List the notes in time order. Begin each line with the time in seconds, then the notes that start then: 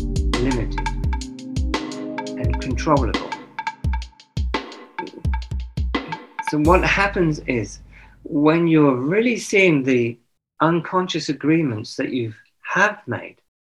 Already playing: F1 A#3 D4 G4 D5
0.16 G#1, kick, closed hi-hat
0.34 snare
0.51 F1, closed hi-hat, low woodblock
0.78 low woodblock
0.86 closed hi-hat, low woodblock
1.04 C4, kick
1.13 low woodblock
1.17 D#4
1.21 closed hi-hat
1.39 closed hi-hat
1.50 G#4
1.56 D#5, kick, closed hi-hat
1.74 snare, low woodblock
1.92 closed hi-hat
2.18 low woodblock
2.27 closed hi-hat
2.44 kick
2.53 low woodblock
2.62 closed hi-hat
2.71 kick
2.79 closed hi-hat
2.97 kick, closed hi-hat
3.14 snare
3.32 closed hi-hat, low woodblock
3.59 low woodblock
3.67 closed hi-hat, low woodblock
3.84 kick
3.93 low woodblock
4.02 closed hi-hat
4.20 closed hi-hat
4.37 kick, closed hi-hat
4.54 snare, low woodblock
4.72 closed hi-hat
4.99 low woodblock
5.07 closed hi-hat
5.25 kick
5.34 low woodblock
5.42 closed hi-hat
5.51 kick
5.60 closed hi-hat
5.77 kick, closed hi-hat
5.95 snare
6.12 closed hi-hat, low woodblock
6.39 low woodblock
6.47 closed hi-hat, low woodblock
6.65 kick, open hi-hat, impact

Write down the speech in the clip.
limited and controllable. So, what happens is when you're really seeing the unconscious agreements that you have made,